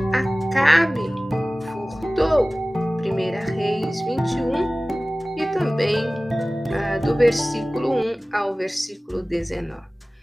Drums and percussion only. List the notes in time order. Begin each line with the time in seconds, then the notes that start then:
0.24 kendang low
0.42 kendang slap
0.58 kendang low
0.78 kendang slap
0.95 kendang slap, kendang high, kendang low
1.14 kendang slap
1.31 kendang high, kendang low
1.67 kendang slap
2.02 kendang slap, kendang high
2.21 kendang slap
2.40 kendang slap
2.75 kendang slap
3.12 kendang low
3.30 kendang slap
3.47 kendang low
3.66 kendang slap
3.83 kendang slap, kendang high, kendang low
4.01 kendang slap
4.18 kendang high, kendang low
4.54 kendang slap
4.90 kendang slap, kendang high
5.08 kendang slap
5.44 kendang slap
5.61 kendang slap, kendang high
5.96 kendang low
6.13 kendang slap
6.30 kendang low
6.48 kendang slap
6.65 kendang slap, kendang high, kendang low
6.85 kendang slap
7.03 kendang high, kendang low
7.40 kendang slap
7.76 kendang slap, kendang high
7.93 kendang slap